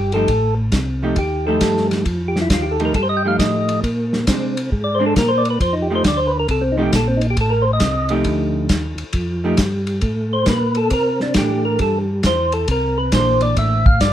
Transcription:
Already playing: tonewheel organ G1 G4
0.12 hollow-body jazz guitar F3 A3 D#4 G4, tonewheel organ A4, ride
0.28 tonewheel organ A1, kick, ride
0.72 tonewheel organ C2, kick, snare, hi-hat pedal, ride
1.03 hollow-body jazz guitar F3 A3 D#4 G4
1.16 tonewheel organ D#2 G4, kick, ride
1.47 hollow-body jazz guitar F3 A3 D#4 G4, tonewheel organ A4
1.61 tonewheel organ G2, kick, snare, hi-hat pedal, ride
1.77 snare
1.91 snare, ride
2.05 tonewheel organ F2, kick, ride
2.28 tonewheel organ G4
2.36 snare
2.41 tonewheel organ E4
2.50 tonewheel organ D#2 F4, kick, snare, hi-hat pedal, ride
2.62 tonewheel organ G4
2.71 tonewheel organ A4
2.80 hollow-body jazz guitar F3 A3 D#4 G4, ride
2.85 tonewheel organ A#4
2.94 tonewheel organ G2 A4, kick, ride
3.03 tonewheel organ C5
3.09 tonewheel organ D#5
3.17 tonewheel organ G5
3.25 hollow-body jazz guitar F3 A3 D#4 G4, tonewheel organ F5
3.39 tonewheel organ A2 D#5, kick, snare, hi-hat pedal, ride
3.69 ride
3.83 tonewheel organ A#2, kick, ride
4.13 snare
4.27 tonewheel organ C3, hollow-body jazz guitar G#3 C4 D4, kick, snare, hi-hat pedal, ride
4.57 ride
4.72 tonewheel organ G#2, kick
4.84 tonewheel organ D5
4.95 tonewheel organ C5
4.99 hollow-body jazz guitar G#3 C4 D4
5.06 tonewheel organ A4
5.16 tonewheel organ A#2 A#4, kick, snare, hi-hat pedal, ride
5.28 tonewheel organ C5
5.38 tonewheel organ D5
5.45 ride
5.50 tonewheel organ B4
5.60 tonewheel organ F2 C5, kick, ride
5.73 tonewheel organ D#4
5.82 tonewheel organ G4
5.90 hollow-body jazz guitar F3 A3 D#4 G4
5.95 tonewheel organ C5
6.04 tonewheel organ D2 D5, kick, snare, hi-hat pedal, ride
6.17 tonewheel organ C5
6.27 tonewheel organ B4
6.39 tonewheel organ A#4
6.48 tonewheel organ C2 A4, kick, ride
6.61 tonewheel organ C4
6.72 tonewheel organ D#4
6.77 hollow-body jazz guitar F3 A3 D#4 G4
6.83 tonewheel organ G4
6.93 tonewheel organ A#1 A4, kick, snare, hi-hat pedal, ride
7.08 tonewheel organ C4
7.17 tonewheel organ D#4
7.21 ride
7.30 tonewheel organ G4
7.36 tonewheel organ A1, kick, ride
7.41 tonewheel organ A4
7.50 tonewheel organ A#4
7.62 tonewheel organ C5
7.73 tonewheel organ D#5
7.80 tonewheel organ C2, kick, snare, hi-hat pedal, ride
8.09 hollow-body jazz guitar F3 A3 D#4 G4, ride
8.24 tonewheel organ D2, kick, ride
8.69 tonewheel organ D#2, kick, snare, hi-hat pedal, ride
8.96 tonewheel organ D#2, ride
9.13 tonewheel organ F2, kick, ride
9.44 hollow-body jazz guitar F3 A3 D#4 G4
9.57 tonewheel organ G2, kick, snare, hi-hat pedal, ride
9.87 ride
10.01 tonewheel organ A2, kick, ride
10.33 tonewheel organ C5
10.46 tonewheel organ A#2 B4, kick, snare, hi-hat pedal, ride
10.75 tonewheel organ A4, ride
10.90 tonewheel organ C3 A#4, kick, ride
11.20 tonewheel organ D4, snare
11.34 tonewheel organ A2 G4, hollow-body jazz guitar E3, kick, snare, hi-hat pedal, ride
11.38 hollow-body jazz guitar D4
11.65 tonewheel organ A#4
11.79 tonewheel organ G2 A4, kick, ride
12.23 tonewheel organ E2 C5, kick, snare, hi-hat pedal, ride
12.52 tonewheel organ A4, ride
12.68 tonewheel organ C2 A#4, kick, ride
12.98 tonewheel organ B4
13.12 tonewheel organ A#1 C5, hollow-body jazz guitar E3 A#3 D4, kick, snare, hi-hat pedal, ride
13.41 tonewheel organ D5, ride
13.57 tonewheel organ A1 E5, kick, ride
13.86 tonewheel organ F5, kick
14.01 tonewheel organ G1 D5, kick, snare, hi-hat pedal, ride

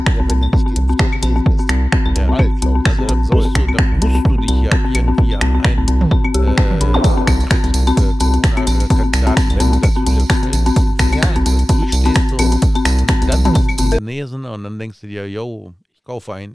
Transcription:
0.06 finger snap, kick
0.20 analog synth bass C2, synth bell C4
0.30 analog synth bass C2, synth bell C4, closed hi-hat
0.43 claves
0.53 synth bell C4, kick
0.66 synth bell C4
0.76 analog synth bass C2, closed hi-hat
0.89 synth bell C4
0.99 synth bell C4, finger snap, kick
1.12 claves
1.23 analog synth bass A#1, synth bell C4, closed hi-hat, claves
1.36 synth bell C4
1.46 kick
1.59 synth bell C4
1.69 analog synth bass C2, synth bell C4, finger snap, closed hi-hat
1.92 synth bell C4, finger snap, kick
2.06 analog synth bass C2, synth bell C4, claves
2.16 analog synth bass C2, closed hi-hat
2.29 synth bell C4
2.39 synth bell C4, kick, claves
2.62 analog synth bass C2, synth bell C4, closed hi-hat
2.75 synth bell C4
2.85 finger snap, kick, claves
2.99 synth bell C4
3.09 analog synth bass A#1, synth bell C4, closed hi-hat
3.32 synth bell C4, kick
3.45 synth bell C4
3.55 analog synth bass C2, finger snap, kick, closed hi-hat
3.68 synth bell C4, claves
3.78 synth bell C4, finger snap, kick
3.92 analog synth bass C2
4.02 analog synth bass C2, synth bell C4, closed hi-hat
4.15 synth bell C4
4.25 kick
4.38 synth bell C4
4.48 analog synth bass C2, synth bell C4, closed hi-hat, claves
4.72 synth bell C4, finger snap, kick
4.85 synth bell C4
4.95 analog synth bass A#1, closed hi-hat, claves
5.08 synth bell C4
5.18 synth bell C4, kick
5.31 claves
5.41 analog synth bass C2, synth bell C4, finger snap, closed hi-hat
5.55 synth bell C4
5.64 finger snap, kick
5.78 analog synth bass C2, synth bell C4
5.88 analog synth bass C2, synth bell C4, closed hi-hat
6.01 mid tom
6.11 synth bell C4, kick, claves
6.24 synth bell C4, claves
6.34 analog synth bass C2, synth bell G4, closed hi-hat
6.48 synth bell C4
6.58 synth bell C4, finger snap, kick
6.71 mid tom
6.81 analog synth bass A#1, synth bell D4, closed hi-hat
6.94 synth bell C4, zap, claves
7.04 kick, closed hi-hat, tambourine, claves
7.17 synth bell C4
7.27 analog synth bass C2, synth bell C4, finger snap, kick, closed hi-hat, tambourine, claves
7.41 closed hi-hat, tambourine
7.50 synth bell C4, finger snap, kick, closed hi-hat, tambourine
7.64 analog synth bass C2, synth bell C4, closed hi-hat
7.74 analog synth bass C2, closed hi-hat, tambourine
7.87 synth bell C4, closed hi-hat, tambourine, claves
7.97 synth bell C4, kick, closed hi-hat, tambourine
8.20 analog synth bass C2, synth bell C4, closed hi-hat, tambourine
8.34 synth bell C4, closed hi-hat, tambourine
8.44 finger snap, kick, closed hi-hat, tambourine
8.57 synth bell C4, closed hi-hat, claves
8.67 analog synth bass A#1, synth bell C4, closed hi-hat, tambourine, claves
8.80 closed hi-hat, tambourine
8.90 synth bell C4, kick, closed hi-hat, tambourine
9.04 synth bell C4
9.13 analog synth bass C2, finger snap, closed hi-hat, tambourine
9.27 synth bell C4, closed hi-hat, tambourine
9.37 finger snap, kick, closed hi-hat, tambourine
9.50 analog synth bass C2, closed hi-hat, claves
9.60 analog synth bass C2, synth bell C4, closed hi-hat, tambourine
9.73 synth bell C4, closed hi-hat, tambourine
9.83 kick, closed hi-hat, tambourine, claves
9.96 synth bell C4
10.06 analog synth bass C2, synth bell C4, closed hi-hat, tambourine
10.20 closed hi-hat, tambourine
10.30 synth bell C4, finger snap, kick, closed hi-hat, tambourine, claves
10.43 synth bell C4, closed hi-hat
10.53 analog synth bass A#1, closed hi-hat, tambourine
10.66 synth bell C4, closed hi-hat, tambourine
10.76 synth bell C4, kick, closed hi-hat, tambourine
10.99 analog synth bass C2, synth bell C4, finger snap, kick, closed hi-hat, tambourine
11.12 synth bell C4, closed hi-hat, tambourine, claves
11.23 finger snap, kick, closed hi-hat, tambourine
11.36 analog synth bass C2, synth bell C4, closed hi-hat
11.46 analog synth bass C2, synth bell C4, closed hi-hat, tambourine
11.59 closed hi-hat, tambourine
11.69 synth bell C4, kick, closed hi-hat, tambourine
11.82 synth bell C4
11.92 analog synth bass C2, closed hi-hat, tambourine, claves
12.06 synth bell C4, closed hi-hat, tambourine
12.14 synth bell C4, finger snap, kick, closed hi-hat, tambourine
12.29 closed hi-hat
12.39 analog synth bass A#1, synth bell C4, closed hi-hat, tambourine, claves
12.52 synth bell C4, closed hi-hat, tambourine
12.62 kick, closed hi-hat, tambourine
12.75 synth bell C4, closed hi-hat, tambourine, claves
12.85 analog synth bass C2, synth bell C4, finger snap, closed hi-hat, tambourine
12.99 closed hi-hat, tambourine
13.08 synth bell C4, finger snap, kick, closed hi-hat, tambourine
13.22 analog synth bass C2, synth bell C4, closed hi-hat, tambourine
13.32 analog synth bass C2, closed hi-hat, tambourine
13.45 synth bell C4, closed hi-hat, mid tom, tambourine
13.55 synth bell C4, kick, closed hi-hat, tambourine, claves
13.69 tambourine, claves
13.78 analog synth bass G1, synth bell C4, closed hi-hat, tambourine
13.91 synth bell A#4, closed hi-hat, tambourine

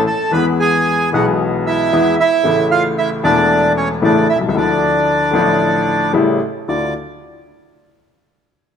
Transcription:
0.06 bandoneon A4 A5
0.31 upright piano E2 E3 G#3 B3, bandoneon B4 B5
0.36 upright piano G#4
0.60 bandoneon G#4 G#5
1.12 upright piano B1 B2 E3 G#3 B3 G#4, bandoneon F#4 F#5
1.67 bandoneon E4 E5
1.93 upright piano E2 E3 G#3 B3 G#4
2.20 bandoneon E4 E5
2.43 upright piano A1 A2 C#3 E3 A3
2.48 upright piano E4
2.71 bandoneon F4 F5
2.98 bandoneon E4 E5
3.23 upright piano E1 E2 E3 A3 E4, bandoneon D4 D5
3.77 bandoneon C#4 C#5
4.02 upright piano A1 A2 C#3 E3 A3 E4, bandoneon D4 D5
4.29 bandoneon E4 E5
4.35 upright piano B1
4.41 upright piano C2
4.49 upright piano C#2, bandoneon E5
4.53 upright piano D2 D3 F3 A3
4.57 bandoneon D4 D5, upright piano E4
5.31 upright piano A1 A2 D3 F3 A3
5.36 upright piano E4
6.13 upright piano A1 A2 C#3 G3 A3 E4
6.68 upright piano D2 D4 E4 F4, bandoneon D5

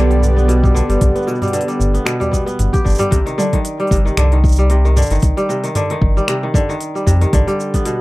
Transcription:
Already playing: sub bass B1, kora D3 B3, analog synth pad B3 G4 D5
0.10 kora G3, open hi-hat
0.22 mid tom, shaker
0.36 kora B3, shaker
0.48 kora B2, open hi-hat, shaker
0.63 kora G3, kick, mid tom, shaker
0.75 kora D3, shaker
0.89 sub bass G1, kora G3, open hi-hat, shaker
1.01 sub bass B1, kick, mid tom, open hi-hat, shaker
1.16 kora B3, open hi-hat, shaker
1.22 shaker
1.27 kora B2, shaker
1.35 shaker
1.42 kora G3, mid tom, open hi-hat, shaker
1.48 open hi-hat
1.53 kora D3, open hi-hat, shaker
1.61 open hi-hat
1.68 kora G3, open hi-hat, shaker
1.80 sub bass G1, mid tom, shaker
1.94 kora B3, open hi-hat, shaker
2.05 kora B2, finger snap, open hi-hat, shaker
2.20 kora G3, mid tom, open hi-hat, shaker
2.31 kora B3, kick, shaker
2.46 kora B3, open hi-hat, shaker
2.59 sub bass G1, mid tom, open hi-hat, shaker
2.73 kora G4, kick, open hi-hat, shaker
2.84 sub bass G1, kora D3, kick, shaker
2.89 shaker
2.92 shaker
2.95 shaker
2.98 kora G3, mid tom, open hi-hat, shaker
3.11 sub bass C2, kora C3, kick, open hi-hat, shaker
3.26 kora D#3, open hi-hat, shaker
3.38 kora D3, mid tom, shaker
3.53 kora D#3, kick, open hi-hat
3.65 open hi-hat, shaker
3.80 kora G3, open hi-hat
3.87 sub bass G1, kora C3, kick, open hi-hat
3.92 shaker
3.96 open hi-hat
4.05 kora D#3, shaker
4.17 sub bass C2, kora D3, finger snap, mid tom, open hi-hat, shaker
4.32 kora D#3, open hi-hat
4.44 kick, shaker
4.48 shaker
4.52 shaker
4.56 kora G3, shaker
4.70 kora C3, open hi-hat, shaker
4.85 kora D#3, shaker
4.96 kora D3, mid tom, shaker
5.02 shaker
5.06 shaker
5.10 sub bass G1, kora D#3, open hi-hat, shaker
5.15 shaker
5.20 sub bass C2, kick, open hi-hat, shaker
5.23 shaker
5.37 kora G3, open hi-hat, shaker
5.49 kora C3, shaker
5.64 kora D#3, open hi-hat, shaker
5.75 kora D3, mid tom, open hi-hat, shaker
5.90 kora D#3, open hi-hat
6.01 sub bass G1, kick
6.17 kora G3, shaker
6.28 kora C3, finger snap, open hi-hat, shaker
6.43 kora D#3
6.54 kora D3, kick, mid tom, shaker
6.69 kora D#3, shaker
6.81 open hi-hat, shaker
6.95 kora G3, shaker
7.06 sub bass F2, kora C3, kick, shaker
7.21 kora D#3, open hi-hat, shaker
7.33 sub bass B1, kora D3, kick, mid tom, open hi-hat, shaker
7.47 kora G3, open hi-hat, shaker
7.60 shaker
7.74 kora B3, kick, open hi-hat, shaker
7.85 kora B2, open hi-hat, shaker

